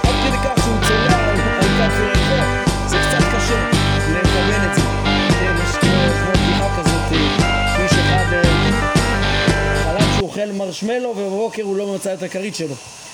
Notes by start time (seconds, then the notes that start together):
0.04 G1 G2 D3 G3 G4 B4 D5, kick, snare, tambourine, crash
0.30 G4 B4 D5, tambourine
0.57 G1 G4 B4 D5, snare, tambourine, crash
0.82 G2 D3 G3 D4 F#4 G4 B4 F5
1.08 G1 D4 F4 G4 B4 D5, snare, tambourine, crash
1.33 A#3 G4 B4 F5, tambourine
1.38 D4
1.60 G1 G2 D3 G3 B3 G4 B4 F5, snare, tambourine, crash
1.85 G4 B4 E5
1.89 tambourine
2.13 G1 G2 G4 B4 D5, kick, snare, tambourine, crash
2.17 D3 G3
2.39 G4 B4 D5, tambourine
2.63 G1 G4 B4 D5, snare, crash
2.68 tambourine
2.91 G2 D3 D4 F#4 G4 B4 D5, tambourine
2.95 G3 G4
3.19 G1 D4 F4 G4 B4 D5, snare, tambourine, crash
3.44 A#3 G4 B4 E5, tambourine
3.49 D4
3.72 G1 G2 D3 G3 G4 B4 E5, snare, tambourine, crash
4.00 G4 B4 D5, tambourine
4.24 G1 G2 D3 G3 G4 B4 E5, kick, snare, tambourine, crash
4.52 G4 B4 F5, tambourine
4.77 G1 G4 B4 D5, snare, tambourine, crash
5.03 G2 D3 G3 G4 B4 D5 F5
5.19 D5
5.30 G1 G4 A#4 B4 D5, snare, tambourine, crash
5.47 G4
5.56 G4 B4 F5, tambourine
5.60 F4
5.74 D4
5.81 G1 G2 D3 G3 G4 B4 F5, snare, tambourine, crash
5.85 A#3
5.98 G3
6.08 G3 G4 B4 D5, tambourine
6.34 G1 G2 D3 G3 G4 B4 F5, kick, snare, tambourine, crash
6.58 G4 B4 D5, tambourine
6.84 G1 G4 B4 F5, snare, tambourine, crash
7.13 G2 D3 G3 G4 B4 D5
7.39 G1 G4 B4 E5 F5, snare, tambourine, crash
7.67 G4 B4 D5, tambourine
7.75 D5
7.91 G1 G2 D3 G3 G4 B4 D5, snare, tambourine, crash
8.09 A#4
8.18 G4 B4 D5, tambourine
8.27 G4
8.44 G1 G2 D3 G3 F4 G4 B4, kick, snare, tambourine, crash
8.48 D5
8.65 A#3
8.71 G4 B4 E5, tambourine
8.82 D4
8.95 G1 A#3 G4 B4 E5, snare, tambourine, crash
9.14 G3
9.22 G2 D3 G3 G4 B4 D5
9.32 D3 G3
9.48 G1 G4 B4 E5, snare, tambourine, crash
9.75 G4 B4 F5, tambourine
9.99 G1 G2 D3 G3 G4 B4 D5, snare, tambourine, crash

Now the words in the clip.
עד כדי כך שהוא צולע על, על כף ירחו. זה קצת קשה לקבל את זה. כן, יש כמו, כמו בדיחה כזאת אה, שאיש אחד אה, חלם שהוא אוכל מרשמלו ובבוקר הוא לא מצא את הכרית שלו.